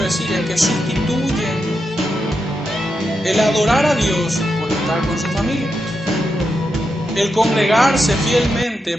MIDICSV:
0, 0, Header, 1, 6, 480
1, 0, Start_track
1, 0, Tempo, 680272
1, 1876, Time_signature, 4, 2, 24, 8
1, 6089, End_track
2, 0, Start_track
2, 0, Title_t, "Lead electric guitar"
2, 0, Program_c, 0, 29
2, 0, Note_on_c, 0, 73, 97
2, 301, Note_off_c, 0, 73, 0
2, 301, Note_on_c, 0, 71, 97
2, 411, Note_off_c, 0, 71, 0
2, 452, Note_on_c, 0, 71, 78
2, 934, Note_off_c, 0, 71, 0
2, 937, Note_on_c, 0, 69, 73
2, 1618, Note_off_c, 0, 69, 0
2, 1884, Note_on_c, 0, 76, 97
2, 2608, Note_off_c, 0, 76, 0
2, 2611, Note_on_c, 0, 73, 93
2, 2828, Note_off_c, 0, 73, 0
2, 2866, Note_on_c, 0, 71, 90
2, 3098, Note_off_c, 0, 71, 0
2, 3109, Note_on_c, 0, 69, 73
2, 3340, Note_off_c, 0, 69, 0
2, 3361, Note_on_c, 0, 73, 82
2, 4554, Note_off_c, 0, 73, 0
2, 4554, Note_on_c, 0, 71, 82
2, 5231, Note_off_c, 0, 71, 0
2, 6089, End_track
3, 0, Start_track
3, 0, Title_t, "Overdriven electric guitar"
3, 0, Program_c, 1, 29
3, 0, Note_on_c, 1, 45, 73
3, 0, Note_on_c, 1, 52, 76
3, 179, Note_off_c, 1, 45, 0
3, 180, Note_off_c, 1, 52, 0
3, 206, Note_on_c, 1, 45, 72
3, 210, Note_on_c, 1, 52, 70
3, 418, Note_off_c, 1, 45, 0
3, 420, Note_off_c, 1, 52, 0
3, 455, Note_on_c, 1, 45, 73
3, 456, Note_on_c, 1, 52, 80
3, 662, Note_off_c, 1, 45, 0
3, 663, Note_off_c, 1, 52, 0
3, 684, Note_on_c, 1, 52, 73
3, 686, Note_on_c, 1, 45, 66
3, 896, Note_off_c, 1, 52, 0
3, 897, Note_off_c, 1, 45, 0
3, 927, Note_on_c, 1, 45, 66
3, 929, Note_on_c, 1, 52, 79
3, 1138, Note_off_c, 1, 45, 0
3, 1139, Note_off_c, 1, 52, 0
3, 1167, Note_on_c, 1, 45, 74
3, 1172, Note_on_c, 1, 52, 76
3, 1378, Note_off_c, 1, 45, 0
3, 1380, Note_off_c, 1, 52, 0
3, 1405, Note_on_c, 1, 45, 96
3, 1410, Note_on_c, 1, 52, 96
3, 1417, Note_on_c, 1, 57, 99
3, 1626, Note_off_c, 1, 45, 0
3, 1629, Note_off_c, 1, 52, 0
3, 1632, Note_off_c, 1, 57, 0
3, 1634, Note_on_c, 1, 43, 82
3, 1638, Note_on_c, 1, 50, 91
3, 1641, Note_on_c, 1, 55, 86
3, 1861, Note_off_c, 1, 43, 0
3, 1863, Note_off_c, 1, 50, 0
3, 1864, Note_off_c, 1, 55, 0
3, 1882, Note_on_c, 1, 45, 80
3, 1888, Note_on_c, 1, 52, 87
3, 1892, Note_on_c, 1, 57, 88
3, 2105, Note_off_c, 1, 45, 0
3, 2108, Note_off_c, 1, 52, 0
3, 2110, Note_off_c, 1, 57, 0
3, 2127, Note_on_c, 1, 45, 68
3, 2133, Note_on_c, 1, 52, 75
3, 2338, Note_off_c, 1, 45, 0
3, 2341, Note_off_c, 1, 52, 0
3, 2354, Note_on_c, 1, 45, 73
3, 2358, Note_on_c, 1, 52, 75
3, 2571, Note_off_c, 1, 45, 0
3, 2573, Note_off_c, 1, 52, 0
3, 2595, Note_on_c, 1, 45, 70
3, 2599, Note_on_c, 1, 52, 82
3, 2812, Note_off_c, 1, 45, 0
3, 2814, Note_off_c, 1, 52, 0
3, 2844, Note_on_c, 1, 45, 69
3, 2844, Note_on_c, 1, 52, 79
3, 3056, Note_off_c, 1, 45, 0
3, 3056, Note_off_c, 1, 52, 0
3, 3076, Note_on_c, 1, 45, 72
3, 3080, Note_on_c, 1, 52, 81
3, 3293, Note_off_c, 1, 45, 0
3, 3295, Note_off_c, 1, 52, 0
3, 3324, Note_on_c, 1, 45, 94
3, 3329, Note_on_c, 1, 52, 97
3, 3331, Note_on_c, 1, 57, 104
3, 3546, Note_off_c, 1, 45, 0
3, 3549, Note_off_c, 1, 52, 0
3, 3550, Note_off_c, 1, 57, 0
3, 3575, Note_on_c, 1, 45, 64
3, 3576, Note_on_c, 1, 52, 77
3, 3782, Note_off_c, 1, 45, 0
3, 3782, Note_off_c, 1, 52, 0
3, 3799, Note_on_c, 1, 52, 79
3, 3800, Note_on_c, 1, 45, 73
3, 4014, Note_off_c, 1, 52, 0
3, 4015, Note_off_c, 1, 45, 0
3, 4037, Note_on_c, 1, 52, 75
3, 4039, Note_on_c, 1, 45, 68
3, 4253, Note_off_c, 1, 52, 0
3, 4254, Note_off_c, 1, 45, 0
3, 4276, Note_on_c, 1, 45, 74
3, 4279, Note_on_c, 1, 52, 81
3, 4493, Note_off_c, 1, 45, 0
3, 4494, Note_off_c, 1, 52, 0
3, 4510, Note_on_c, 1, 45, 72
3, 4514, Note_on_c, 1, 52, 81
3, 4730, Note_off_c, 1, 45, 0
3, 4731, Note_off_c, 1, 52, 0
3, 4749, Note_on_c, 1, 45, 67
3, 4756, Note_on_c, 1, 52, 79
3, 4969, Note_off_c, 1, 45, 0
3, 4973, Note_off_c, 1, 52, 0
3, 4996, Note_on_c, 1, 45, 66
3, 5000, Note_on_c, 1, 52, 84
3, 5213, Note_off_c, 1, 45, 0
3, 5215, Note_off_c, 1, 52, 0
3, 5233, Note_on_c, 1, 50, 92
3, 5236, Note_on_c, 1, 57, 89
3, 5244, Note_on_c, 1, 62, 103
3, 5461, Note_off_c, 1, 50, 0
3, 5462, Note_off_c, 1, 57, 0
3, 5466, Note_off_c, 1, 62, 0
3, 5484, Note_on_c, 1, 50, 77
3, 5487, Note_on_c, 1, 57, 90
3, 5492, Note_on_c, 1, 62, 98
3, 5706, Note_off_c, 1, 50, 0
3, 5707, Note_off_c, 1, 57, 0
3, 5710, Note_off_c, 1, 62, 0
3, 5732, Note_on_c, 1, 45, 98
3, 5736, Note_on_c, 1, 52, 96
3, 5738, Note_on_c, 1, 57, 107
3, 5957, Note_off_c, 1, 45, 0
3, 5959, Note_off_c, 1, 52, 0
3, 5960, Note_off_c, 1, 57, 0
3, 5977, Note_on_c, 1, 48, 91
3, 5980, Note_on_c, 1, 55, 95
3, 5983, Note_on_c, 1, 60, 106
3, 6089, Note_off_c, 1, 48, 0
3, 6089, Note_off_c, 1, 55, 0
3, 6089, Note_off_c, 1, 60, 0
3, 6089, End_track
4, 0, Start_track
4, 0, Title_t, "Overdriven electric guitar"
4, 0, Program_c, 2, 29
4, 427, Note_on_c, 2, 52, 73
4, 648, Note_off_c, 2, 52, 0
4, 6089, End_track
5, 0, Start_track
5, 0, Title_t, "Picked electric bass"
5, 0, Program_c, 3, 34
5, 0, Note_on_c, 3, 33, 87
5, 113, Note_off_c, 3, 33, 0
5, 191, Note_on_c, 3, 33, 82
5, 353, Note_off_c, 3, 33, 0
5, 432, Note_on_c, 3, 33, 84
5, 593, Note_off_c, 3, 33, 0
5, 677, Note_on_c, 3, 33, 80
5, 836, Note_off_c, 3, 33, 0
5, 911, Note_on_c, 3, 33, 89
5, 1231, Note_off_c, 3, 33, 0
5, 1393, Note_on_c, 3, 33, 89
5, 1553, Note_off_c, 3, 33, 0
5, 1635, Note_on_c, 3, 31, 86
5, 1794, Note_off_c, 3, 31, 0
5, 1864, Note_on_c, 3, 33, 84
5, 2027, Note_off_c, 3, 33, 0
5, 2105, Note_on_c, 3, 43, 84
5, 2268, Note_off_c, 3, 43, 0
5, 2344, Note_on_c, 3, 33, 87
5, 2507, Note_off_c, 3, 33, 0
5, 2590, Note_on_c, 3, 40, 80
5, 2751, Note_off_c, 3, 40, 0
5, 2830, Note_on_c, 3, 33, 87
5, 2991, Note_off_c, 3, 33, 0
5, 3052, Note_on_c, 3, 33, 90
5, 3220, Note_off_c, 3, 33, 0
5, 3299, Note_on_c, 3, 37, 82
5, 3464, Note_off_c, 3, 37, 0
5, 3549, Note_on_c, 3, 33, 80
5, 3711, Note_off_c, 3, 33, 0
5, 3785, Note_on_c, 3, 33, 85
5, 3949, Note_off_c, 3, 33, 0
5, 4029, Note_on_c, 3, 33, 79
5, 4191, Note_off_c, 3, 33, 0
5, 4269, Note_on_c, 3, 33, 89
5, 4431, Note_off_c, 3, 33, 0
5, 4516, Note_on_c, 3, 33, 80
5, 4676, Note_off_c, 3, 33, 0
5, 4755, Note_on_c, 3, 33, 86
5, 5074, Note_off_c, 3, 33, 0
5, 5231, Note_on_c, 3, 38, 88
5, 5392, Note_off_c, 3, 38, 0
5, 5469, Note_on_c, 3, 38, 80
5, 5631, Note_off_c, 3, 38, 0
5, 5719, Note_on_c, 3, 33, 95
5, 5941, Note_off_c, 3, 33, 0
5, 5955, Note_on_c, 3, 36, 94
5, 6089, Note_off_c, 3, 36, 0
5, 6089, End_track
6, 0, Start_track
6, 0, Title_t, "Drums"
6, 195, Note_on_c, 9, 51, 71
6, 265, Note_off_c, 9, 51, 0
6, 432, Note_on_c, 9, 51, 89
6, 441, Note_on_c, 9, 38, 103
6, 503, Note_off_c, 9, 51, 0
6, 511, Note_off_c, 9, 38, 0
6, 675, Note_on_c, 9, 36, 82
6, 675, Note_on_c, 9, 51, 65
6, 745, Note_off_c, 9, 51, 0
6, 746, Note_off_c, 9, 36, 0
6, 909, Note_on_c, 9, 51, 88
6, 913, Note_on_c, 9, 36, 79
6, 979, Note_off_c, 9, 51, 0
6, 984, Note_off_c, 9, 36, 0
6, 1145, Note_on_c, 9, 51, 70
6, 1215, Note_off_c, 9, 51, 0
6, 1392, Note_on_c, 9, 51, 90
6, 1401, Note_on_c, 9, 38, 104
6, 1463, Note_off_c, 9, 51, 0
6, 1471, Note_off_c, 9, 38, 0
6, 1635, Note_on_c, 9, 36, 96
6, 1635, Note_on_c, 9, 51, 69
6, 1706, Note_off_c, 9, 36, 0
6, 1706, Note_off_c, 9, 51, 0
6, 1874, Note_on_c, 9, 51, 90
6, 1944, Note_off_c, 9, 51, 0
6, 2117, Note_on_c, 9, 51, 65
6, 2188, Note_off_c, 9, 51, 0
6, 2351, Note_on_c, 9, 51, 90
6, 2359, Note_on_c, 9, 38, 103
6, 2421, Note_off_c, 9, 51, 0
6, 2430, Note_off_c, 9, 38, 0
6, 2593, Note_on_c, 9, 36, 82
6, 2597, Note_on_c, 9, 51, 63
6, 2663, Note_off_c, 9, 36, 0
6, 2667, Note_off_c, 9, 51, 0
6, 2829, Note_on_c, 9, 51, 80
6, 2831, Note_on_c, 9, 36, 85
6, 2900, Note_off_c, 9, 51, 0
6, 2902, Note_off_c, 9, 36, 0
6, 3073, Note_on_c, 9, 51, 57
6, 3144, Note_off_c, 9, 51, 0
6, 3314, Note_on_c, 9, 51, 75
6, 3322, Note_on_c, 9, 38, 98
6, 3384, Note_off_c, 9, 51, 0
6, 3393, Note_off_c, 9, 38, 0
6, 3550, Note_on_c, 9, 51, 59
6, 3552, Note_on_c, 9, 36, 81
6, 3621, Note_off_c, 9, 51, 0
6, 3622, Note_off_c, 9, 36, 0
6, 3788, Note_on_c, 9, 51, 85
6, 3791, Note_on_c, 9, 36, 98
6, 3859, Note_off_c, 9, 51, 0
6, 3862, Note_off_c, 9, 36, 0
6, 4036, Note_on_c, 9, 51, 67
6, 4106, Note_off_c, 9, 51, 0
6, 4280, Note_on_c, 9, 51, 87
6, 4289, Note_on_c, 9, 38, 107
6, 4351, Note_off_c, 9, 51, 0
6, 4359, Note_off_c, 9, 38, 0
6, 4517, Note_on_c, 9, 36, 77
6, 4523, Note_on_c, 9, 51, 68
6, 4587, Note_off_c, 9, 36, 0
6, 4594, Note_off_c, 9, 51, 0
6, 4758, Note_on_c, 9, 36, 81
6, 4759, Note_on_c, 9, 51, 86
6, 4828, Note_off_c, 9, 36, 0
6, 4830, Note_off_c, 9, 51, 0
6, 5000, Note_on_c, 9, 51, 65
6, 5071, Note_off_c, 9, 51, 0
6, 5243, Note_on_c, 9, 51, 89
6, 5251, Note_on_c, 9, 38, 103
6, 5314, Note_off_c, 9, 51, 0
6, 5322, Note_off_c, 9, 38, 0
6, 5490, Note_on_c, 9, 38, 59
6, 5560, Note_off_c, 9, 38, 0
6, 5605, Note_on_c, 9, 43, 87
6, 5675, Note_off_c, 9, 43, 0
6, 5722, Note_on_c, 9, 36, 99
6, 5724, Note_on_c, 9, 49, 112
6, 5724, Note_on_c, 9, 57, 82
6, 5792, Note_off_c, 9, 36, 0
6, 5794, Note_off_c, 9, 49, 0
6, 5794, Note_off_c, 9, 57, 0
6, 5961, Note_on_c, 9, 36, 109
6, 5964, Note_on_c, 9, 57, 62
6, 6031, Note_off_c, 9, 36, 0
6, 6034, Note_off_c, 9, 57, 0
6, 6089, End_track
0, 0, End_of_file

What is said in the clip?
decir es que sustituyen el adorar a Dios por estar con su familia el congregarse fielmente